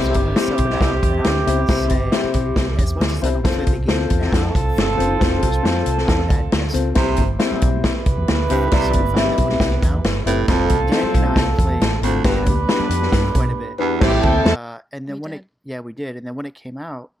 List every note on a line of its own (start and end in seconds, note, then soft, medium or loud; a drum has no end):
0.00 0.17 C2 medium
0.00 0.18 C4 medium
0.00 3.18 C4 medium
0.00 0.18 E4 medium
0.00 3.18 E4 medium
0.00 0.18 G4 medium
0.00 3.18 G4 medium
0.00 0.19 C5 medium
0.14 0.32 G1 medium
0.14 kick medium
0.14 closed hi-hat medium
0.36 0.87 C4 medium
0.36 0.87 E4 medium
0.36 0.87 G4 medium
0.36 0.87 C5 medium
0.36 snare loud
0.36 closed hi-hat medium
0.48 muted fingered electric bass stroke soft
0.58 0.76 B1 medium
0.58 kick medium
0.58 closed hi-hat medium
0.70 snare soft
0.81 0.98 C2 medium
0.81 kick medium
0.81 snare medium
0.81 closed hi-hat medium
1.03 1.20 E2 medium
1.03 kick medium
1.03 closed hi-hat medium
1.24 1.42 D2 medium
1.24 snare loud
1.24 closed hi-hat medium
1.47 1.64 C#2 medium
1.47 1.59 C4 medium
1.47 1.59 E4 medium
1.47 1.59 G4 medium
1.47 1.60 C5 medium
1.47 closed hi-hat medium
1.68 1.92 C2 medium
1.68 1.94 C4 medium
1.68 1.94 E4 medium
1.68 1.94 G4 medium
1.68 1.94 C5 medium
1.68 kick loud
1.68 snare loud
1.68 closed hi-hat medium
1.89 2.08 G1 medium
1.89 kick medium
1.89 closed hi-hat medium
2.12 2.62 C4 medium
2.12 2.62 E4 medium
2.12 2.62 G4 medium
2.12 2.62 C5 medium
2.12 snare loud
2.12 closed hi-hat medium
2.24 muted fingered electric bass stroke soft
2.34 2.51 B1 medium
2.34 kick medium
2.34 closed hi-hat medium
2.56 2.79 C2 medium
2.56 kick medium
2.56 snare loud
2.56 closed hi-hat medium
2.79 2.96 E2 medium
2.79 kick medium
2.79 closed hi-hat medium
3.00 3.18 D2 medium
3.00 snare loud
3.00 closed hi-hat medium
3.21 3.45 C2 medium
3.21 3.35 C4 medium
3.21 3.35 E4 medium
3.21 3.35 G4 medium
3.21 3.35 C5 medium
3.21 closed hi-hat medium
3.44 3.62 F1 medium
3.44 3.69 C4 medium
3.44 3.69 F4 medium
3.44 3.69 A4 medium
3.44 3.69 C5 medium
3.44 kick loud
3.44 snare loud
3.44 closed hi-hat loud
3.66 3.84 C2 medium
3.66 kick medium
3.66 closed hi-hat medium
3.88 4.06 D2 medium
3.88 4.38 C4 medium
3.88 4.38 F4 medium
3.88 4.38 A4 medium
3.88 4.38 C5 medium
3.88 snare loud
3.88 closed hi-hat medium
4.10 4.28 E2 medium
4.10 kick medium
4.10 closed hi-hat medium
4.21 snare soft
4.31 4.50 F2 medium
4.31 6.70 C4 medium
4.31 6.71 F4 medium
4.31 6.70 A4 loud
4.31 kick medium
4.31 snare loud
4.31 closed hi-hat medium
4.55 4.72 C2 medium
4.55 kick medium
4.55 closed hi-hat medium
4.76 4.94 G1 medium
4.76 snare loud
4.76 closed hi-hat medium
4.97 5.16 F#1 loud
4.97 5.11 C4 medium
4.97 5.10 F4 medium
4.97 5.10 A4 medium
4.97 5.11 C5 medium
4.97 closed hi-hat medium
5.19 5.38 F1 medium
5.19 5.45 C4 medium
5.19 5.45 F4 medium
5.19 5.45 A4 medium
5.19 5.45 C5 medium
5.19 kick loud
5.19 snare loud
5.19 closed hi-hat medium
5.42 5.60 C2 medium
5.42 kick medium
5.42 closed hi-hat medium
5.63 5.81 F2 medium
5.63 6.14 C4 medium
5.63 6.14 F4 medium
5.63 6.14 A4 medium
5.63 6.14 C5 medium
5.63 snare loud
5.63 closed hi-hat medium
5.86 6.03 C2 medium
5.86 closed hi-hat medium
5.98 snare soft
6.08 6.30 E2 medium
6.08 kick medium
6.08 snare loud
6.08 closed hi-hat medium
6.30 6.47 D2 medium
6.30 kick medium
6.30 closed hi-hat medium
6.52 6.70 D2 medium
6.52 snare loud
6.52 closed hi-hat medium
6.73 6.92 C#2 medium
6.73 6.87 C4 medium
6.73 6.86 F4 medium
6.73 6.87 A4 medium
6.73 6.87 C5 medium
6.73 closed hi-hat medium
6.95 7.14 C2 medium
6.95 7.28 C3 medium
6.95 7.21 C4 medium
6.95 7.21 E4 medium
6.95 7.21 G4 medium
6.95 7.21 C5 medium
6.95 kick loud
6.95 snare loud
6.95 closed hi-hat medium
6.95 muted conga soft
6.95 low conga medium
7.08 muted conga soft
7.16 7.36 G1 medium
7.16 kick medium
7.16 closed hi-hat medium
7.16 high conga medium
7.39 7.90 C4 medium
7.39 7.90 E4 medium
7.39 7.90 G4 medium
7.39 7.90 C5 medium
7.39 snare loud
7.39 closed hi-hat medium
7.39 muted conga soft
7.51 muted fingered electric bass stroke soft
7.51 low conga medium
7.61 7.88 B1 medium
7.61 kick medium
7.61 closed hi-hat medium
7.61 low conga medium
7.74 high conga medium
7.84 10.24 E4 medium
7.84 10.23 G4 medium
7.84 10.24 B4 medium
7.84 kick medium
7.84 snare loud
7.84 closed hi-hat medium
7.84 muted conga soft
7.96 muted conga soft
8.06 8.15 C2 medium
8.06 kick medium
8.06 closed hi-hat medium
8.18 8.26 E2 medium
8.18 high conga soft
8.28 8.46 D2 medium
8.28 snare loud
8.28 closed hi-hat medium
8.28 muted conga soft
8.28 high conga medium
8.41 muted conga soft
8.50 8.68 C#2 medium
8.50 8.69 G2 medium
8.50 8.63 C4 medium
8.50 8.63 E4 medium
8.50 8.63 G4 medium
8.50 8.63 C5 medium
8.50 closed hi-hat medium
8.71 8.96 C2 medium
8.71 8.91 C3 medium
8.71 8.98 C4 medium
8.71 8.98 E4 medium
8.71 8.98 G4 medium
8.71 8.98 D5 medium
8.71 kick loud
8.71 snare loud
8.71 closed hi-hat medium
8.71 low conga medium
8.85 muted conga soft
8.93 9.29 G1 medium
8.93 kick medium
8.93 closed hi-hat medium
8.93 high conga medium
9.16 9.66 C4 medium
9.16 9.22 D#4 soft
9.16 9.67 G4 medium
9.16 9.67 E5 medium
9.16 snare loud
9.16 closed hi-hat medium
9.22 9.69 E4 medium
9.28 low conga medium
9.38 9.56 B1 medium
9.38 kick medium
9.38 closed hi-hat medium
9.38 low conga soft
9.49 snare soft
9.49 high conga medium
9.60 9.77 C2 medium
9.60 kick medium
9.60 snare loud
9.60 closed hi-hat medium
9.82 10.00 E2 medium
9.82 kick medium
9.82 closed hi-hat medium
9.94 high conga soft
10.04 10.22 G1 medium
10.04 snare loud
10.04 closed hi-hat medium
10.04 high conga medium
10.26 10.43 F#1 medium
10.26 10.44 A2 medium
10.26 10.39 C4 medium
10.26 10.39 E4 medium
10.26 10.39 G4 medium
10.26 10.39 B4 medium
10.26 closed hi-hat medium
10.48 10.66 F1 medium
10.48 10.79 F2 medium
10.48 10.74 C4 medium
10.48 12.00 C4 medium
10.48 10.74 F4 medium
10.48 12.01 F4 medium
10.48 10.74 A4 medium
10.48 12.00 A4 medium
10.48 10.74 C5 medium
10.48 kick loud
10.48 snare loud
10.48 closed hi-hat medium
10.48 muted conga soft
10.48 low conga medium
10.69 10.88 C2 medium
10.69 kick medium
10.69 closed hi-hat medium
10.69 high conga medium
10.92 11.43 C4 medium
10.92 11.43 F4 medium
10.92 11.43 A4 medium
10.92 11.43 C5 medium
10.92 snare loud
10.92 closed hi-hat medium
10.92 muted conga soft
11.03 muted fingered electric bass stroke soft
11.03 muted conga soft
11.03 low conga medium
11.14 11.32 B1 medium
11.14 kick medium
11.14 closed hi-hat medium
11.14 low conga medium
11.25 high conga medium
11.36 11.53 C2 medium
11.36 kick medium
11.36 snare loud
11.36 closed hi-hat medium
11.36 muted conga soft
11.47 muted conga soft
11.59 11.76 E2 medium
11.59 kick medium
11.59 closed hi-hat medium
11.69 high conga medium
11.80 11.97 A1 medium
11.80 snare loud
11.80 closed hi-hat medium
11.80 muted conga soft
11.80 high conga medium
11.91 muted conga soft
12.01 12.19 G#1 medium
12.01 12.21 D2 medium
12.01 12.16 C4 medium
12.01 12.16 F4 medium
12.01 12.16 A4 medium
12.01 12.16 C5 medium
12.01 closed hi-hat medium
12.24 12.48 G1 medium
12.24 12.43 G2 medium
12.24 12.50 B3 medium
12.24 12.50 D4 medium
12.24 13.76 D4 medium
12.24 12.50 G4 medium
12.24 13.76 G4 medium
12.24 12.50 B4 medium
12.24 13.76 B4 medium
12.24 kick loud
12.24 snare loud
12.24 closed hi-hat medium
12.24 muted conga soft
12.24 low conga medium
12.35 muted conga soft
12.45 12.64 D2 medium
12.45 kick medium
12.45 closed hi-hat medium
12.45 high conga medium
12.68 13.19 B3 medium
12.68 13.19 D4 medium
12.68 13.19 G4 medium
12.68 13.19 B4 medium
12.68 snare loud
12.68 closed hi-hat medium
12.68 muted conga soft
12.79 muted fingered electric bass stroke soft
12.79 muted conga soft
12.79 low conga medium
12.89 13.07 F2 medium
12.89 closed hi-hat medium
12.89 low conga medium
13.01 snare soft
13.01 high conga medium
13.12 13.30 G2 loud
13.12 kick medium
13.12 snare medium
13.12 closed hi-hat medium
13.12 muted conga soft
13.24 muted conga soft
13.35 13.52 B2 medium
13.35 kick medium
13.35 closed hi-hat medium
13.46 high conga soft
13.78 13.97 E2 medium
13.78 13.92 B3 medium
13.78 13.92 D4 medium
13.78 13.92 G4 medium
13.78 13.91 B4 medium
14.00 14.19 A1 medium
14.00 14.32 A2 medium
14.00 14.51 C4 medium
14.00 14.19 C4 loud
14.00 14.51 E4 medium
14.00 14.19 E4 loud
14.00 14.19 G4 loud
14.00 14.51 A4 medium
14.00 14.51 C5 medium
14.00 14.50 E5 loud
14.00 kick loud
14.00 snare loud
14.00 crash loud
14.00 muted conga soft
14.00 low conga medium
14.13 muted conga soft
14.21 14.41 D2 medium
14.21 14.56 C4 medium
14.21 14.56 E4 medium
14.21 14.40 G4 medium
14.21 14.56 A4 loud
14.21 14.41 G5 medium
14.21 kick medium
14.21 ride medium
14.21 high conga medium
14.44 14.56 E2 medium
14.44 14.56 A4 loud
14.44 14.56 A5 loud
14.44 snare loud
14.44 ride medium
14.44 muted conga soft